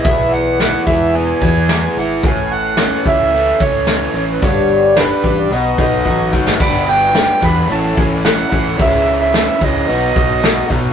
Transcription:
<<
  \new Staff \with { instrumentName = "Accordion" } { \time 4/4 \key a \lydian \tempo 4 = 110 e''8 fis''4 e''8 gis''4. fis''8 | gis''8 fis''4 e''4 cis''4~ cis''16 b'16 | cis''4 b'8. d''16 dis''4. r8 | b''8 g''4 b''8 a''8 gis''8 fis''4 |
e''8. e''8. dis''2 r8 | }
  \new Staff \with { instrumentName = "Twelve-string acoustic guitar" } { \time 4/4 \key a \lydian <e, b, e b e' gis'>4 <e b e' gis'>8 <e b e' gis'>4. <e b e' gis'>8 <e b e' gis'>8 | <a, e a cis' a'>4 <e a cis' a'>8 <a cis' a'>4. <e a cis' a'>8 <a cis' a'>8 | <g, d g b d' g'>4 <g b d' g'>8 <g b d' g'>8 <b, fis b dis' fis'>4 <fis b dis' fis'>8 <b dis' fis'>8 | <g b d' fis'>8 <b d' fis'>8 <g b d'>4 <a, fis a cis' e'>8 <a cis' e'>8 <fis a cis' e'>8 <a cis' e'>8 |
<cis e gis dis' e'>8 <gis dis' e'>8 <e gis e'>4 <b, fis b dis' fis'>8 <b dis' fis'>8 <fis b dis' fis'>8 <b dis' fis'>8 | }
  \new Staff \with { instrumentName = "Overdriven electric guitar" } { \time 4/4 \key a \lydian <e, e b e'>4 e'8 e8 b8 e'8 e8 e'8 | a,4 cis'8 e8 a8 cis'8 e8 cis'8 | g,4 d'8 g8 b,8 dis'8 fis8 dis'8 | <g, d g b d' g'>4. <g, d g b d' g'>8 <a, e a cis' e'>4. <a, e a cis' e'>8 |
<cis e gis cis' e'>4. <cis e gis cis' e'>8 <b, fis b dis' fis'>4. <b, fis b dis' fis'>8 | }
  \new Staff \with { instrumentName = "Fingered electric bass" } { \clef bass \time 4/4 \key a \lydian b,,4. e,,4 e,4 gis,,8 | a,,4. cis,4 cis,4 a,,8 | g,,4. a,,8 b,,8 b,,8 a,,8 gis,,8 | g,,4. e,8 a,,8 a,,4 a,,8 |
cis,4. cis,8 b,,8 b,,4 b,8 | }
  \new DrumStaff \with { instrumentName = "Drums" } \drummode { \time 4/4 <hho bd>8 hho8 <hho sn>8 <hho bd>8 hho8 <hho bd>8 <hho sn>8 hho8 | <hho bd>8 hho8 <hho sn>8 <hho bd>8 hho8 <hho bd>8 <hho sn>8 hho8 | <hho bd>8 hho8 <hho sn>8 <hho bd>8 hho8 <hho bd>8 bd8 bd16 sn16 | <cymc bd>8 hho8 <hho sn>8 <hho bd sn>8 hho8 <hho bd>8 <hho sn>8 <hho bd>8 |
<hho bd>8 hho8 <hho sn>8 <hho bd>8 hho8 <hho bd>8 <hho sn>8 <hho bd>8 | }
>>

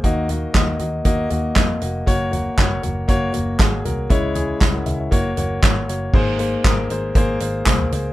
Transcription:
<<
  \new Staff \with { instrumentName = "Grand piano" } { \time 4/4 \key aes \mixolydian \tempo 4 = 118 << { r1 | r1 | r4 r16 <bes' ges''>16 <aes' fes''>16 <fes' des''>8 r4. r16 | r1 | } \\ { <bes ges' ees''>8 <bes ges' ees''>8 <bes ges' ees''>8 <bes ges' ees''>8 <bes ges' ees''>8 <bes ges' ees''>8 <bes ges' ees''>8 <bes ges' ees''>8 | <bes ges' des''>8 <bes ges' des''>8 <bes ges' des''>8 <bes ges' des''>8 <bes ges' des''>8 <bes ges'>8 <bes ges' aes'>8 <bes ges' bes'>8 | <aes fes' des''>8 <aes fes' aes'>8 r4 <bes ges' des''>8 <bes ges' des''>8 <bes ges' des''>8 <bes ges' des''>8 | <bes aes' c''>8 <bes aes' c''>8 <bes aes' bes'>8 <bes aes' c''>8 <bes aes' c''>8 <bes aes' c''>8 <bes aes' c''>8 <bes aes' c''>8 | } >> }
  \new Staff \with { instrumentName = "Grand piano" } { \clef bass \time 4/4 \key aes \mixolydian ees4. r2 r8 | r1 | des4. r2 r8 | aes,4. r2 r8 | }
  \new Staff \with { instrumentName = "Picked electric bass" } { \clef bass \time 4/4 \key aes \mixolydian ees,4 ees,8 ees,8 ees,8 ees,8 f,8 f,,8 | ges,,4 ges,,8 ges,,8 ges,,8 ges,,8 aes,,8 c,8 | des,4 des,8 des,8 ges,,8 ges,,8 aes,,8 ges,,8 | aes,,4 aes,,8 aes,,8 aes,,8 aes,,8 c,8 des,8 | }
  \new DrumStaff \with { instrumentName = "Drums" } \drummode { \time 4/4 <hh bd>8 <hh tomfh>8 <hc hh bd sn>8 <hh tomfh>8 <hh bd>8 <hh tomfh>8 <hc hh bd sn>8 hh8 | <hh bd>8 <hh tomfh>8 <hc hh bd sn>8 <hh tomfh>8 <hh bd>8 <hh tomfh>8 <hc hh bd sn>8 <hh tomfh>8 | <hh bd>8 <hh tomfh>8 <hc hh bd sn>8 <hh tomfh>8 <hh bd>8 <hh tomfh>8 <hc hh bd sn>8 hh8 | <cymc bd>8 hh8 <hc hh bd sn>8 hh8 <hh bd>8 hh8 <hc hh bd sn>16 tomfh16 hh8 | }
>>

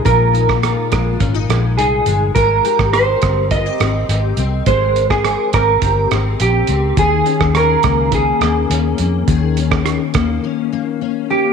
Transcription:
<<
  \new Staff \with { instrumentName = "Clean electric guitar" } { \time 4/4 \key aes \major \tempo 4 = 104 bes'2. aes'4 | bes'4 c''4 ees''2 | c''8. aes'8. bes'4 r8 g'4 | aes'4 bes'4 aes'2~ |
aes'2. r8 g'8 | }
  \new Staff \with { instrumentName = "Steel-string acoustic guitar" } { \time 4/4 \key aes \major <bes, aes ees' f'>8 ees'8 f'8 aes8 des'16 ees'16 aes8 ees'8 aes8 | <aes bes'>8 g'8 bes'8 c'8 f'16 g'16 c'8 g'8 c'8 | <aes bes'>4 bes'8 c'8 g'8 c'8 g'8 c'8 | <ees aes'>8 des'8 aes'8 bes8 des'8 bes8 des'8 bes8 |
<ees aes'>8 des'4 bes8 des'8 bes8 des'8 bes8 | }
  \new Staff \with { instrumentName = "Fingered electric bass" } { \clef bass \time 4/4 \key aes \major bes,,4~ bes,,16 r16 bes,,8 aes,,8 bes,,8 c,8 g,,8 | aes,,8 r16 aes,,8. g,,4 aes,,8 aes,,8 c,8 | aes,,4~ aes,,16 r16 aes,,8 g,,8 aes,,8 bes,,8 des,8 | ees,8 r16 ees,8. des,4 ees,8 ees,8 f,8 |
ees,4~ ees,16 r16 ees,8 r2 | }
  \new DrumStaff \with { instrumentName = "Drums" } \drummode { \time 4/4 <hh bd>8 hh16 <bd ss>16 <hh ss>8 <hh bd ss>8 <hh bd>8 <hh ss>8 hh8 hh8 | <hh bd>8 hh16 <bd ss>16 <hh ss>8 <hh bd ss>8 <hh bd>8 <hh ss>8 hh8 hh8 | <hh bd>8 hh16 <bd ss>16 <hh ss>8 <hh bd ss>8 <hh bd>8 <hh ss>8 hh8 hh8 | <hh bd>8 hh16 <bd ss>16 <hh ss>8 <hh bd ss>8 <hh bd>8 <hh ss>8 hh8 hh8 |
<hh bd>8 hh16 <bd ss>16 <hh ss>8 <hh bd ss>8 r4 r4 | }
>>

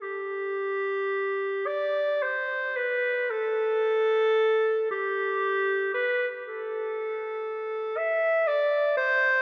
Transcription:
\new Staff \with { instrumentName = "Clarinet" } { \time 6/8 \key a \dorian \tempo 4. = 38 g'4. d''8 c''8 b'8 | a'4. g'4 b'8 | a'4. e''8 d''8 c''8 | }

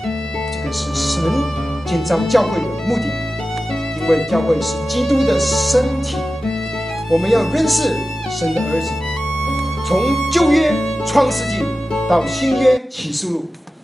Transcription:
<<
  \new Staff \with { instrumentName = "Violin" } { \time 7/8 \key a \major \tempo 4 = 99 e''4 d''2 a'8~ | a'8. cis''16 e''4 fis''8 e''8 e''8 | cis''2. cis''8 | e''8. gis''16 a''4 a''4 fis''8 |
a''8. b''16 cis'''4 cis'''4 cis''8~ | cis''8. cis''16 e''8 cis''8 cis''8 e''8 cis''8 | }
  \new Staff \with { instrumentName = "Nylon-string guitar" } { \time 7/8 \key a \major a8 a'4 cis8 a'8 cis8 fis'8 | a8 a'4 cis'8 a'8 cis'8 fis'8 | a8 a'4 cis'8 a'8 cis'8 fis'8 | a8 a'4 cis'8 a'8 cis'8 fis'8 |
a8 a'4 cis'8 a'8 cis'8 fis'8 | a8 a'4 cis'8 a'8 cis'8 fis'8 | }
  \new Staff \with { instrumentName = "Double bass" } { \clef bass \time 7/8 \key a \major d,2.~ d,8 | a,,2.~ a,,8 | d,2.~ d,8 | a,,2.~ a,,8 |
d,2.~ d,8 | a,,2.~ a,,8 | }
>>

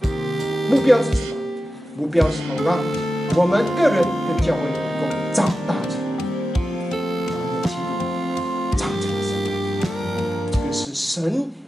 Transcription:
<<
  \new Staff \with { instrumentName = "Tenor saxophone" } { \time 6/8 \key c \dorian \tempo 4. = 55 g'2~ g'8 r8 | r8 a'4 f'4. | ees'4. d'4 r8 | r8 a'4 f'4. |
g'4. bes'4 r8 | }
  \new Staff \with { instrumentName = "Clean electric guitar" } { \time 6/8 \key c \dorian <ees ees' g' bes'>8 ees'8 bes'8 r4. | d8 c'8 a'8 f'8 c'8 f'8 | ees8 c'8 bes'8 g'8 c'8 g'8 | f8 c'8 a'8 f'8 c'8 f'8 |
g,8 bes8 g'8 d'8 bes8 d'8 | }
  \new Staff \with { instrumentName = "Glass harmonica" } { \time 6/8 \key c \dorian << { c''4. r4. | c''2.~ | c''2.~ | c''2. |
bes'2. | } \\ { g'4. r4. | f'2. | g'2. | f'2.~ |
f'2. | } >> }
  \new Staff \with { instrumentName = "Glass harmonica" } { \time 6/8 \key c \dorian <bes c'>4. r4. | <a d'>2. | <bes c'>2. | <a c'>2. |
<g d'>2. | }
  \new Staff \with { instrumentName = "Steel-string acoustic guitar" } { \time 6/8 \key c \dorian <c ees bes ees' g' bes'>8 <bes ees' g' bes'>8 <bes ees' g' bes'>8 r4. | <d a c' f' a'>16 <c' f' a'>16 <a c' f' a'>8 <a c' f' a'>8 <d a c' f' a'>16 <c' f' a'>16 <a c' f' a'>8 <a c' f' a'>8 | <ees g c' g' bes'>16 <c' g' bes'>16 <g c' g' bes'>8 <g c' g' bes'>8 <ees g c' g' bes'>16 <c' g' bes'>16 <g c' g' bes'>8 <g c' g' bes'>8 | <f c' f' a'>16 <c' f' a'>16 <f c' f' a'>8 <f c' f' a'>8 <f c' f' a'>16 <c' f' a'>16 <f c' f' a'>8 <f c' f' a'>8 |
<g, d f bes d' g'>16 <f bes d' g'>16 <f bes d' g'>8 <f bes d' g'>8 <g, d f bes d' g'>16 <f bes d' g'>16 <f bes d' g'>8 <f bes d' g'>8 | }
  \new DrumStaff \with { instrumentName = "Drums" } \drummode { \time 6/8 <hh bd>8 hh8 hh8 <cymc bd>4. | <cymc bd>8 cymr8 <cymr sn>8 <cymr sn>8 cymr8 cymr8 | <bd cymr>8 cymr8 cymr8 <cymr sn>8 cymr8 cymr8 | <bd cymr>8 cymr8 <cymr sn>8 <cymr sn>8 cymr8 cymr8 |
<bd cymr>8 cymr8 cymr8 <cymr sn>8 cymr8 <bd cymr>8 | }
>>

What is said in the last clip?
目标是什么？目标是好让我们个人跟教会能够长大成人，满有基督长成的生样。这个是神